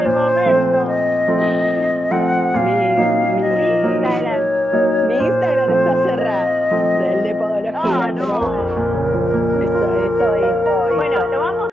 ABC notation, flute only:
X:1
M:3/4
L:1/8
Q:1/4=64
K:Bbm
V:1 name="Flute"
c2 e3 g | f2 e z d2 | c2 e3 z | B6 |]